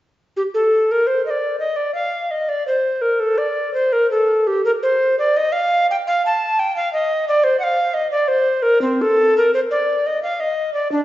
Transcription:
recorder
0.37 G4
0.54 A4
0.91 A#4
1.07 C5
1.26 D#5
1.30 D5
1.59 D#5
1.76 D5
1.95 F5
2.31 D#5
2.49 D5
2.68 C5
3.02 A#4
3.20 A4
3.38 D5
3.74 C5
3.93 A#4
4.11 A4
4.47 G4
4.65 A#4
4.83 C5
5.19 D5
5.37 D#5
5.52 F5
5.91 G5
6.07 F5
6.26 A5
6.59 G5
6.76 F5
6.93 D#5
7.28 D5
7.44 C5
7.60 F5 F#5
7.94 D#5
8.11 D5
8.28 C5
8.62 A#4
8.82 C4
9.02 A4
9.38 A#4
9.54 C5
9.71 D5
10.06 D#5
10.23 F5
10.40 D#5
10.74 D5
10.92 D4

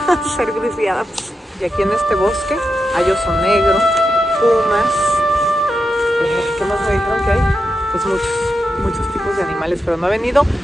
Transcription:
cor anglais
Already playing: D4
1.72 D5
2.58 C5
2.99 E5
4.35 D5
5.69 A#4
6.60 G4
7.55 A4
8.07 A#4
8.63 A4
9.19 G4

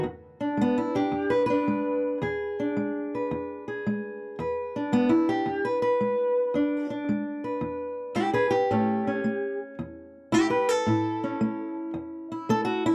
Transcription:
steel-string acoustic guitar
0.03 E2
0.41 D4
0.57 G#3
0.61 B3
0.78 E4
0.95 D4 G4
1.12 E2
1.30 B4
1.46 D4 B4
1.68 G#3
2.22 E2 G#4
2.60 D4
2.77 G#3
3.15 B4
3.31 E2
3.68 G#4
3.87 G#3
4.39 E2 B4
4.76 D4
4.92 G#3 B3
5.09 E4
5.29 G4
5.46 E2
5.65 B4
5.82 B4
6.01 G#3
6.54 E2 D4
6.90 D4
7.09 G#3
7.44 B4
7.61 E2
8.15 G#3 E4 G4
8.33 G#4 B4
8.51 G4
8.71 A2 A3 C#4
9.07 C#4
9.24 A3
9.79 E2
10.32 A3 E4 G4
10.50 G4 B4
10.69 A4
10.86 A2 E4
11.24 C#4
11.41 A3
11.94 E2
12.32 E4
12.49 A3 A4
12.65 F#4
12.86 E4

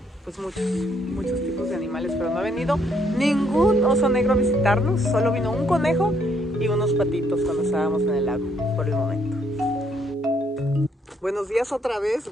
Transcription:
marimba
0.56 F#3 A4
0.73 E4
0.90 B3
1.07 C#4
1.24 B3 B4
1.41 E4
1.58 B3 C#5
1.74 E4
1.91 B3
2.07 E4 D#5
2.24 B3 E5
2.40 E4
2.57 E3
2.74 F#4
2.91 G#3 D#5
3.06 A3
3.22 G#3 C#5
3.38 F#4
3.54 G#3 B4
3.62 B4
3.69 G#4 B4
3.77 B4
3.85 G#3 B4
3.93 B4
4.00 B4
4.05 F#4 B4
4.15 B4
4.21 G#3 B4
4.31 B4
4.38 F#4 B4
4.45 B4
4.54 A2 C#5
4.70 F#4
4.88 B3
5.04 C#4 D#5
5.20 B3 E5
5.38 F#4
5.53 E3 C#5
5.69 B3
5.86 E3 B4
6.05 F#4
6.21 B3 A4
6.38 F#4
6.54 B2 G#4
6.61 G#4
6.68 F#4 G#4
6.75 G#4
6.82 G#4
6.89 D4 G#4
6.96 G#4
7.03 E4 G#4
7.09 G#4
7.16 G#4
7.23 D4 G#4
7.31 G#4
7.38 F#4 G#4
7.46 G#4
7.52 G#4
7.57 F#3 G#4
7.66 G#4
7.73 D4 G#4
7.80 G#4
7.87 G#4
7.91 F#3 G#4
8.01 G#4
8.08 F#4 G#4
8.15 G#4
8.25 D4
8.42 F#4
8.58 A2 E5
8.75 G#4
8.92 C#4 E5
9.10 D#4
9.25 C#4
9.42 G#4
9.59 C#4 F#5
9.75 C#5
9.92 C#4
10.08 G#4
10.24 C#4 E5
10.41 G#4
10.58 C#3
10.75 D#4

